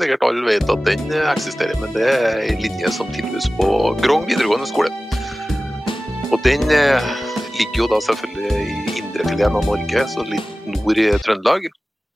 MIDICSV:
0, 0, Header, 1, 6, 480
1, 0, Start_track
1, 0, Key_signature, 2, "major"
1, 0, Tempo, 750939
1, 391, Time_signature, 4, 2, 24, 8
1, 7174, End_track
2, 0, Start_track
2, 0, Title_t, "Violin section"
2, 0, Program_c, 0, 48
2, 395, Note_on_c, 0, 64, 75
2, 396, Note_on_c, 0, 76, 77
2, 1569, Note_off_c, 0, 64, 0
2, 1570, Note_off_c, 0, 76, 0
2, 1587, Note_on_c, 0, 66, 67
2, 1587, Note_on_c, 0, 78, 77
2, 2295, Note_off_c, 0, 66, 0
2, 2295, Note_off_c, 0, 78, 0
2, 2308, Note_on_c, 0, 79, 82
2, 2309, Note_on_c, 0, 67, 74
2, 3724, Note_off_c, 0, 79, 0
2, 3725, Note_off_c, 0, 67, 0
2, 3754, Note_on_c, 0, 69, 74
2, 3754, Note_on_c, 0, 81, 80
2, 4223, Note_off_c, 0, 81, 0
2, 4224, Note_off_c, 0, 69, 0
2, 4229, Note_on_c, 0, 71, 68
2, 4231, Note_on_c, 0, 83, 78
2, 5171, Note_off_c, 0, 71, 0
2, 5172, Note_off_c, 0, 83, 0
2, 5199, Note_on_c, 0, 81, 81
2, 5200, Note_on_c, 0, 69, 72
2, 5901, Note_off_c, 0, 81, 0
2, 5902, Note_off_c, 0, 69, 0
2, 5922, Note_on_c, 0, 79, 80
2, 5923, Note_on_c, 0, 67, 72
2, 7092, Note_off_c, 0, 79, 0
2, 7093, Note_off_c, 0, 67, 0
2, 7174, End_track
3, 0, Start_track
3, 0, Title_t, "Reed electric piano"
3, 0, Program_c, 1, 4
3, 381, Note_on_c, 1, 50, 63
3, 386, Note_on_c, 1, 62, 61
3, 394, Note_on_c, 1, 66, 55
3, 399, Note_on_c, 1, 73, 60
3, 405, Note_on_c, 1, 76, 67
3, 492, Control_c, 1, 64, 127
3, 2281, Note_off_c, 1, 50, 0
3, 2284, Note_off_c, 1, 62, 0
3, 2288, Note_off_c, 1, 66, 0
3, 2290, Note_off_c, 1, 73, 0
3, 2293, Note_off_c, 1, 76, 0
3, 2306, Note_on_c, 1, 57, 68
3, 2313, Note_on_c, 1, 64, 59
3, 2315, Note_on_c, 1, 67, 61
3, 2320, Control_c, 1, 64, 0
3, 2321, Note_on_c, 1, 71, 60
3, 2327, Note_on_c, 1, 74, 76
3, 2437, Control_c, 1, 64, 127
3, 4203, Note_off_c, 1, 57, 0
3, 4207, Note_off_c, 1, 64, 0
3, 4208, Note_off_c, 1, 67, 0
3, 4211, Note_off_c, 1, 71, 0
3, 4214, Note_off_c, 1, 74, 0
3, 4216, Note_on_c, 1, 59, 69
3, 4222, Note_on_c, 1, 66, 60
3, 4228, Note_on_c, 1, 69, 56
3, 4233, Note_on_c, 1, 73, 59
3, 4241, Control_c, 1, 64, 0
3, 4241, Note_on_c, 1, 75, 73
3, 4341, Control_c, 1, 64, 127
3, 5878, Note_off_c, 1, 59, 0
3, 5881, Note_off_c, 1, 66, 0
3, 5884, Note_off_c, 1, 69, 0
3, 5887, Note_off_c, 1, 73, 0
3, 5891, Note_off_c, 1, 75, 0
3, 5901, Note_on_c, 1, 52, 66
3, 5905, Note_on_c, 1, 64, 60
3, 5913, Note_on_c, 1, 66, 50
3, 5918, Note_on_c, 1, 74, 60
3, 5921, Note_on_c, 1, 79, 75
3, 5922, Control_c, 1, 64, 0
3, 5956, Note_on_c, 1, 67, 63
3, 5958, Note_off_c, 1, 66, 0
3, 6023, Control_c, 1, 64, 127
3, 7082, Note_off_c, 1, 52, 0
3, 7084, Note_off_c, 1, 64, 0
3, 7091, Note_off_c, 1, 74, 0
3, 7092, Note_off_c, 1, 79, 0
3, 7110, Note_off_c, 1, 67, 0
3, 7120, Control_c, 1, 64, 0
3, 7174, End_track
4, 0, Start_track
4, 0, Title_t, "Fingered electric bass"
4, 0, Program_c, 2, 33
4, 389, Note_on_c, 2, 38, 89
4, 669, Note_off_c, 2, 38, 0
4, 1593, Note_on_c, 2, 42, 75
4, 1774, Note_off_c, 2, 42, 0
4, 1969, Note_on_c, 2, 38, 66
4, 2049, Note_off_c, 2, 38, 0
4, 2199, Note_on_c, 2, 34, 74
4, 2283, Note_off_c, 2, 34, 0
4, 2310, Note_on_c, 2, 33, 97
4, 2589, Note_off_c, 2, 33, 0
4, 3515, Note_on_c, 2, 37, 79
4, 3695, Note_off_c, 2, 37, 0
4, 3884, Note_on_c, 2, 35, 73
4, 3966, Note_off_c, 2, 35, 0
4, 4121, Note_on_c, 2, 36, 71
4, 4204, Note_off_c, 2, 36, 0
4, 4231, Note_on_c, 2, 35, 91
4, 4510, Note_off_c, 2, 35, 0
4, 5434, Note_on_c, 2, 39, 81
4, 5614, Note_off_c, 2, 39, 0
4, 5912, Note_on_c, 2, 40, 89
4, 6372, Note_off_c, 2, 40, 0
4, 7174, End_track
5, 0, Start_track
5, 0, Title_t, "Muted fingered electric bass strokes"
5, 762, Note_on_c, 9, 29, 39
5, 826, Note_off_c, 9, 29, 0
5, 1484, Note_on_c, 9, 29, 43
5, 1547, Note_off_c, 9, 29, 0
5, 1837, Note_on_c, 9, 29, 43
5, 1901, Note_off_c, 9, 29, 0
5, 2687, Note_on_c, 9, 29, 42
5, 2751, Note_off_c, 9, 29, 0
5, 3399, Note_on_c, 9, 29, 41
5, 3463, Note_off_c, 9, 29, 0
5, 3751, Note_on_c, 9, 29, 45
5, 3814, Note_off_c, 9, 29, 0
5, 4611, Note_on_c, 9, 29, 40
5, 4675, Note_off_c, 9, 29, 0
5, 5331, Note_on_c, 9, 29, 45
5, 5395, Note_off_c, 9, 29, 0
5, 6523, Note_on_c, 9, 29, 41
5, 6587, Note_off_c, 9, 29, 0
5, 7174, End_track
6, 0, Start_track
6, 0, Title_t, "Drums"
6, 389, Note_on_c, 9, 36, 92
6, 389, Note_on_c, 9, 42, 77
6, 394, Note_on_c, 9, 62, 26
6, 452, Note_off_c, 9, 42, 0
6, 453, Note_off_c, 9, 36, 0
6, 458, Note_off_c, 9, 62, 0
6, 625, Note_on_c, 9, 42, 66
6, 634, Note_on_c, 9, 62, 43
6, 689, Note_off_c, 9, 42, 0
6, 697, Note_off_c, 9, 62, 0
6, 871, Note_on_c, 9, 63, 66
6, 872, Note_on_c, 9, 38, 114
6, 874, Note_on_c, 9, 42, 97
6, 935, Note_off_c, 9, 63, 0
6, 936, Note_off_c, 9, 38, 0
6, 938, Note_off_c, 9, 42, 0
6, 1108, Note_on_c, 9, 46, 48
6, 1111, Note_on_c, 9, 36, 76
6, 1172, Note_off_c, 9, 46, 0
6, 1175, Note_off_c, 9, 36, 0
6, 1353, Note_on_c, 9, 42, 78
6, 1353, Note_on_c, 9, 62, 47
6, 1417, Note_off_c, 9, 42, 0
6, 1417, Note_off_c, 9, 62, 0
6, 1591, Note_on_c, 9, 42, 62
6, 1593, Note_on_c, 9, 36, 84
6, 1655, Note_off_c, 9, 42, 0
6, 1656, Note_off_c, 9, 36, 0
6, 1720, Note_on_c, 9, 42, 42
6, 1783, Note_off_c, 9, 42, 0
6, 1828, Note_on_c, 9, 63, 64
6, 1835, Note_on_c, 9, 38, 105
6, 1836, Note_on_c, 9, 42, 89
6, 1892, Note_off_c, 9, 63, 0
6, 1899, Note_off_c, 9, 38, 0
6, 1900, Note_off_c, 9, 42, 0
6, 2067, Note_on_c, 9, 63, 70
6, 2071, Note_on_c, 9, 46, 41
6, 2131, Note_off_c, 9, 63, 0
6, 2135, Note_off_c, 9, 46, 0
6, 2200, Note_on_c, 9, 36, 90
6, 2264, Note_off_c, 9, 36, 0
6, 2308, Note_on_c, 9, 42, 87
6, 2311, Note_on_c, 9, 36, 99
6, 2313, Note_on_c, 9, 62, 27
6, 2372, Note_off_c, 9, 42, 0
6, 2374, Note_off_c, 9, 36, 0
6, 2377, Note_off_c, 9, 62, 0
6, 2547, Note_on_c, 9, 62, 48
6, 2548, Note_on_c, 9, 42, 63
6, 2611, Note_off_c, 9, 62, 0
6, 2612, Note_off_c, 9, 42, 0
6, 2787, Note_on_c, 9, 63, 68
6, 2795, Note_on_c, 9, 38, 108
6, 2797, Note_on_c, 9, 42, 95
6, 2851, Note_off_c, 9, 63, 0
6, 2859, Note_off_c, 9, 38, 0
6, 2861, Note_off_c, 9, 42, 0
6, 2923, Note_on_c, 9, 38, 28
6, 2987, Note_off_c, 9, 38, 0
6, 3030, Note_on_c, 9, 42, 65
6, 3094, Note_off_c, 9, 42, 0
6, 3271, Note_on_c, 9, 36, 81
6, 3271, Note_on_c, 9, 62, 46
6, 3273, Note_on_c, 9, 42, 80
6, 3335, Note_off_c, 9, 36, 0
6, 3335, Note_off_c, 9, 62, 0
6, 3337, Note_off_c, 9, 42, 0
6, 3508, Note_on_c, 9, 64, 60
6, 3512, Note_on_c, 9, 42, 59
6, 3513, Note_on_c, 9, 36, 82
6, 3572, Note_off_c, 9, 64, 0
6, 3575, Note_off_c, 9, 42, 0
6, 3577, Note_off_c, 9, 36, 0
6, 3747, Note_on_c, 9, 63, 66
6, 3754, Note_on_c, 9, 38, 104
6, 3755, Note_on_c, 9, 42, 90
6, 3811, Note_off_c, 9, 63, 0
6, 3818, Note_off_c, 9, 38, 0
6, 3819, Note_off_c, 9, 42, 0
6, 3983, Note_on_c, 9, 63, 69
6, 3990, Note_on_c, 9, 42, 58
6, 4047, Note_off_c, 9, 63, 0
6, 4054, Note_off_c, 9, 42, 0
6, 4120, Note_on_c, 9, 36, 87
6, 4184, Note_off_c, 9, 36, 0
6, 4228, Note_on_c, 9, 62, 28
6, 4230, Note_on_c, 9, 42, 81
6, 4232, Note_on_c, 9, 36, 97
6, 4292, Note_off_c, 9, 62, 0
6, 4294, Note_off_c, 9, 42, 0
6, 4295, Note_off_c, 9, 36, 0
6, 4467, Note_on_c, 9, 62, 44
6, 4468, Note_on_c, 9, 42, 68
6, 4531, Note_off_c, 9, 62, 0
6, 4532, Note_off_c, 9, 42, 0
6, 4705, Note_on_c, 9, 63, 67
6, 4711, Note_on_c, 9, 38, 111
6, 4713, Note_on_c, 9, 42, 103
6, 4769, Note_off_c, 9, 63, 0
6, 4775, Note_off_c, 9, 38, 0
6, 4777, Note_off_c, 9, 42, 0
6, 4843, Note_on_c, 9, 38, 28
6, 4907, Note_off_c, 9, 38, 0
6, 4947, Note_on_c, 9, 42, 65
6, 4951, Note_on_c, 9, 36, 78
6, 5011, Note_off_c, 9, 42, 0
6, 5015, Note_off_c, 9, 36, 0
6, 5080, Note_on_c, 9, 42, 42
6, 5144, Note_off_c, 9, 42, 0
6, 5190, Note_on_c, 9, 62, 44
6, 5193, Note_on_c, 9, 42, 85
6, 5254, Note_off_c, 9, 62, 0
6, 5257, Note_off_c, 9, 42, 0
6, 5431, Note_on_c, 9, 42, 58
6, 5432, Note_on_c, 9, 36, 83
6, 5495, Note_off_c, 9, 42, 0
6, 5496, Note_off_c, 9, 36, 0
6, 5666, Note_on_c, 9, 63, 65
6, 5672, Note_on_c, 9, 38, 102
6, 5673, Note_on_c, 9, 42, 88
6, 5730, Note_off_c, 9, 63, 0
6, 5736, Note_off_c, 9, 38, 0
6, 5737, Note_off_c, 9, 42, 0
6, 5903, Note_on_c, 9, 63, 68
6, 5906, Note_on_c, 9, 42, 55
6, 5967, Note_off_c, 9, 63, 0
6, 5970, Note_off_c, 9, 42, 0
6, 6039, Note_on_c, 9, 36, 86
6, 6103, Note_off_c, 9, 36, 0
6, 6150, Note_on_c, 9, 36, 90
6, 6150, Note_on_c, 9, 42, 81
6, 6150, Note_on_c, 9, 62, 27
6, 6214, Note_off_c, 9, 36, 0
6, 6214, Note_off_c, 9, 42, 0
6, 6214, Note_off_c, 9, 62, 0
6, 6384, Note_on_c, 9, 42, 66
6, 6385, Note_on_c, 9, 62, 47
6, 6448, Note_off_c, 9, 42, 0
6, 6449, Note_off_c, 9, 62, 0
6, 6632, Note_on_c, 9, 38, 108
6, 6632, Note_on_c, 9, 63, 65
6, 6634, Note_on_c, 9, 42, 104
6, 6695, Note_off_c, 9, 63, 0
6, 6696, Note_off_c, 9, 38, 0
6, 6698, Note_off_c, 9, 42, 0
6, 6869, Note_on_c, 9, 42, 62
6, 6871, Note_on_c, 9, 36, 81
6, 6933, Note_off_c, 9, 42, 0
6, 6934, Note_off_c, 9, 36, 0
6, 7005, Note_on_c, 9, 42, 42
6, 7069, Note_off_c, 9, 42, 0
6, 7110, Note_on_c, 9, 36, 96
6, 7110, Note_on_c, 9, 49, 78
6, 7174, Note_off_c, 9, 36, 0
6, 7174, Note_off_c, 9, 49, 0
6, 7174, End_track
0, 0, End_of_file